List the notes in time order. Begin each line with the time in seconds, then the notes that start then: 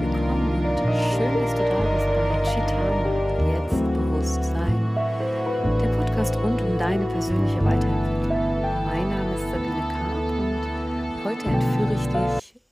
Already playing: C2 D#3 F3 A#3 D4 F4 A#4
0.65 D5
0.81 A#1
0.88 D#5
1.12 G4
1.35 A#4
1.60 D5
1.78 G1
1.85 D#5
2.09 D5
2.30 D#5
2.47 F5
2.66 D#5
2.81 D5
3.05 G4
3.39 D#2
3.69 D2 E3 F#3 A3 C4 F#4
4.67 A2
4.96 E5
5.20 C5
5.46 B4
5.63 A1 A3 D4
6.16 C5
6.39 B4
6.64 A4
6.88 F#4
7.13 E4
7.28 G#1
7.38 D4
7.57 G1 D3 E3 B3 A4
7.64 A3 B3 F#5
8.30 E5
8.63 G5
9.54 D2
11.15 muted upright bass stroke
11.45 B1 D3 F3 A3
11.51 B3 G5
12.15 F5